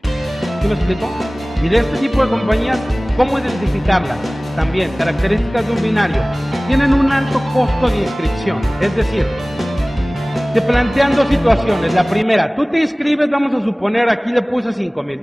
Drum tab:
CC |x---------------|----------------|----------------|----------------|
HH |--x---x---x---x-|--x---x---x---x-|--x---x---x---x-|--x---x---x---x-|
SD |----o-------o-o-|----o-------o---|----o-------o-o-|----o-------o-o-|
BD |o-----o-o-------|o-o---o---o---o-|o-----o-o-------|o-----o-o-------|

CC |----------------|----------------|----------------|----------------|
HH |--x---x---x---x-|--x---x---x---x-|--x---x---x---x-|--x---x---x---x-|
SD |----o--o----o---|----o-------o---|----o-------o-o-|----o-------o-o-|
BD |o-----o-o-------|o-o---o---o---o-|o-----o-o-------|o-----o-o-------|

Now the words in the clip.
¿Sí me explico? Y de este tipo de compañías, ¿cómo identificarlas? También, características de un binario. Tienen un alto costo de inscripción. Es decir, te plantean dos situaciones. La primera, tú te inscribes, vamos a suponer, aquí le puse cinco mil.